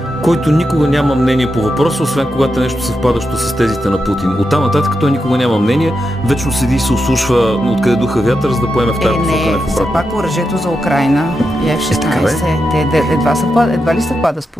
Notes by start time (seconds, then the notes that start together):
Already playing: B3 G4
0.02 C2 C3 E5 E6
0.30 G3
0.56 B3
0.83 G4
1.09 E5
1.36 G4
1.62 G3 D6
1.88 B3
2.13 C3 C6
2.39 G3
2.65 B3
2.91 G4
3.16 E5 E6
3.42 G4
3.67 G3
3.92 B3
4.17 G1 G2 B3 G4 F5 D6
4.42 D3
4.68 B3
4.94 G4
5.20 F5 C6
5.46 G4
5.72 D3 B5
5.98 B3
6.24 C2 C3 C4 E5 A5
6.49 G3
6.74 C4 B5
6.99 G4
7.23 E5 C6
7.48 G4
7.72 G3
7.97 C4
8.22 C#2 C#3 A3 C#6
8.47 G3
8.74 A3
9.00 G4
9.27 E5
9.52 G4
9.78 G3 B5
10.03 A3
10.28 D2 D3 F#4 D5 A5
10.54 D4
10.80 A3
11.06 F#4
11.30 D5 C6
11.56 F#4
11.82 D4
12.08 A3
12.33 D#2 D#3 B4 B5
12.60 D#4
12.86 A3
13.12 F#4
13.38 B4
13.62 F#4
13.86 D#4 A5
14.13 A3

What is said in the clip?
който никога няма мнение по въпроса, освен когато е нещо съвпадащо с тезите на Путин. Оттам нататък той никога няма мнение, вечно седи и се ослушва откъде духа вятър, за да поеме в тази Е, посока, не не, все пак оръжието за Украина и Е, така F-16, де. те де- едва, съвпада, едва ли съвпада с Путин?